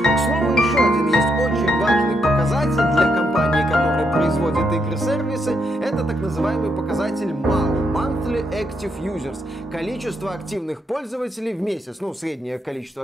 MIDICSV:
0, 0, Header, 1, 2, 480
1, 0, Start_track
1, 0, Key_signature, -4, "major"
1, 0, Tempo, 361664
1, 72, Time_signature, 3, 2, 24, 8
1, 1996, Tempo, 372671
1, 4876, Tempo, 414079
1, 6316, Tempo, 465477
1, 7756, Tempo, 531444
1, 11545, End_track
2, 0, Start_track
2, 0, Title_t, "Grand piano"
2, 0, Program_c, 0, 0
2, 59, Note_on_c, 0, 94, 87
2, 78, Note_on_c, 0, 82, 72
2, 79, Note_on_c, 0, 38, 59
2, 296, Control_c, 0, 64, 127
2, 530, Note_off_c, 0, 38, 0
2, 543, Note_on_c, 0, 58, 41
2, 549, Note_on_c, 0, 65, 45
2, 740, Note_off_c, 0, 82, 0
2, 759, Note_on_c, 0, 98, 83
2, 774, Note_on_c, 0, 86, 62
2, 781, Note_off_c, 0, 94, 0
2, 991, Note_off_c, 0, 58, 0
2, 994, Note_off_c, 0, 65, 0
2, 1015, Note_off_c, 0, 86, 0
2, 1024, Note_on_c, 0, 96, 88
2, 1025, Note_off_c, 0, 98, 0
2, 1032, Note_on_c, 0, 84, 66
2, 1049, Note_on_c, 0, 56, 40
2, 1049, Note_on_c, 0, 58, 41
2, 1051, Control_c, 0, 64, 0
2, 1059, Note_on_c, 0, 65, 46
2, 1476, Note_off_c, 0, 56, 0
2, 1476, Note_off_c, 0, 58, 0
2, 1482, Note_off_c, 0, 65, 0
2, 1482, Note_off_c, 0, 84, 0
2, 1504, Note_on_c, 0, 94, 92
2, 1511, Note_off_c, 0, 96, 0
2, 1515, Note_on_c, 0, 82, 65
2, 1530, Note_on_c, 0, 38, 56
2, 1758, Control_c, 0, 64, 127
2, 1988, Note_off_c, 0, 38, 0
2, 2003, Note_on_c, 0, 65, 44
2, 2005, Note_on_c, 0, 58, 37
2, 2184, Note_off_c, 0, 82, 0
2, 2200, Note_off_c, 0, 94, 0
2, 2220, Note_on_c, 0, 94, 74
2, 2236, Note_on_c, 0, 82, 54
2, 2429, Note_off_c, 0, 65, 0
2, 2431, Note_off_c, 0, 58, 0
2, 2458, Note_off_c, 0, 82, 0
2, 2466, Note_off_c, 0, 94, 0
2, 2472, Note_on_c, 0, 92, 75
2, 2483, Note_on_c, 0, 80, 55
2, 2484, Control_c, 0, 64, 0
2, 2485, Note_on_c, 0, 56, 38
2, 2491, Note_on_c, 0, 58, 39
2, 2509, Note_on_c, 0, 65, 44
2, 2701, Note_off_c, 0, 80, 0
2, 2712, Note_off_c, 0, 92, 0
2, 2907, Note_off_c, 0, 56, 0
2, 2910, Note_off_c, 0, 58, 0
2, 2920, Note_off_c, 0, 65, 0
2, 2935, Note_on_c, 0, 87, 73
2, 2945, Note_on_c, 0, 75, 57
2, 2947, Note_on_c, 0, 37, 52
2, 3195, Control_c, 0, 64, 127
2, 3407, Note_off_c, 0, 37, 0
2, 3437, Note_on_c, 0, 58, 38
2, 3438, Note_on_c, 0, 63, 37
2, 3613, Note_off_c, 0, 75, 0
2, 3641, Note_on_c, 0, 89, 68
2, 3650, Note_on_c, 0, 77, 49
2, 3658, Note_off_c, 0, 87, 0
2, 3869, Note_off_c, 0, 89, 0
2, 3872, Note_off_c, 0, 58, 0
2, 3872, Note_off_c, 0, 63, 0
2, 3887, Note_off_c, 0, 77, 0
2, 3889, Note_on_c, 0, 89, 77
2, 3906, Note_on_c, 0, 77, 55
2, 3910, Note_on_c, 0, 55, 32
2, 3913, Note_on_c, 0, 58, 34
2, 3915, Note_on_c, 0, 63, 35
2, 3932, Control_c, 0, 64, 0
2, 4348, Note_off_c, 0, 55, 0
2, 4350, Note_off_c, 0, 58, 0
2, 4351, Note_off_c, 0, 63, 0
2, 4360, Note_off_c, 0, 77, 0
2, 4378, Note_on_c, 0, 87, 61
2, 4386, Note_off_c, 0, 89, 0
2, 4388, Note_on_c, 0, 75, 47
2, 4400, Note_on_c, 0, 39, 42
2, 4604, Note_on_c, 0, 92, 61
2, 4612, Note_off_c, 0, 75, 0
2, 4624, Note_off_c, 0, 87, 0
2, 4626, Note_on_c, 0, 80, 47
2, 4632, Control_c, 0, 64, 127
2, 4855, Note_off_c, 0, 80, 0
2, 4861, Note_off_c, 0, 92, 0
2, 4862, Note_off_c, 0, 39, 0
2, 4869, Note_on_c, 0, 89, 67
2, 4881, Note_on_c, 0, 77, 52
2, 4886, Note_on_c, 0, 60, 30
2, 4896, Note_on_c, 0, 63, 35
2, 5295, Note_off_c, 0, 60, 0
2, 5301, Note_off_c, 0, 63, 0
2, 5306, Note_off_c, 0, 77, 0
2, 5331, Note_on_c, 0, 87, 49
2, 5332, Note_off_c, 0, 89, 0
2, 5343, Note_on_c, 0, 75, 40
2, 5346, Control_c, 0, 64, 0
2, 5353, Note_on_c, 0, 39, 41
2, 5354, Note_on_c, 0, 55, 30
2, 5354, Note_on_c, 0, 63, 32
2, 5357, Note_on_c, 0, 61, 30
2, 5558, Control_c, 0, 64, 127
2, 5775, Note_off_c, 0, 55, 0
2, 5775, Note_off_c, 0, 63, 0
2, 5777, Note_off_c, 0, 61, 0
2, 5783, Note_off_c, 0, 75, 0
2, 5807, Note_off_c, 0, 39, 0
2, 5810, Note_off_c, 0, 87, 0
2, 5814, Note_on_c, 0, 84, 56
2, 5829, Note_on_c, 0, 72, 42
2, 5831, Control_c, 0, 64, 0
2, 5835, Note_on_c, 0, 44, 43
2, 6102, Control_c, 0, 64, 127
2, 6312, Note_off_c, 0, 44, 0
2, 6343, Note_on_c, 0, 60, 28
2, 6349, Note_on_c, 0, 63, 29
2, 6771, Note_off_c, 0, 60, 0
2, 6774, Note_off_c, 0, 63, 0
2, 6809, Control_c, 0, 64, 0
2, 6813, Note_on_c, 0, 56, 27
2, 6818, Note_on_c, 0, 60, 27
2, 6827, Note_on_c, 0, 63, 30
2, 7244, Note_off_c, 0, 56, 0
2, 7247, Note_off_c, 0, 60, 0
2, 7251, Note_off_c, 0, 63, 0
2, 7290, Note_on_c, 0, 39, 37
2, 7509, Control_c, 0, 64, 127
2, 7746, Note_off_c, 0, 39, 0
2, 7759, Note_on_c, 0, 60, 27
2, 7766, Note_on_c, 0, 63, 30
2, 8191, Note_off_c, 0, 60, 0
2, 8194, Note_off_c, 0, 63, 0
2, 8195, Note_off_c, 0, 72, 0
2, 8225, Note_off_c, 0, 84, 0
2, 8227, Note_on_c, 0, 56, 29
2, 8230, Note_on_c, 0, 60, 28
2, 8232, Note_on_c, 0, 63, 31
2, 8237, Control_c, 0, 64, 0
2, 8677, Note_off_c, 0, 56, 0
2, 8679, Note_off_c, 0, 60, 0
2, 8680, Note_off_c, 0, 63, 0
2, 8712, Note_on_c, 0, 32, 45
2, 8717, Note_on_c, 0, 39, 38
2, 8720, Note_on_c, 0, 63, 41
2, 8721, Note_on_c, 0, 56, 38
2, 8724, Note_on_c, 0, 60, 37
2, 8724, Note_on_c, 0, 68, 37
2, 8971, Control_c, 0, 64, 127
2, 11503, Note_off_c, 0, 32, 0
2, 11508, Note_off_c, 0, 39, 0
2, 11512, Note_off_c, 0, 56, 0
2, 11512, Note_off_c, 0, 63, 0
2, 11515, Note_off_c, 0, 68, 0
2, 11516, Note_off_c, 0, 60, 0
2, 11545, End_track
0, 0, End_of_file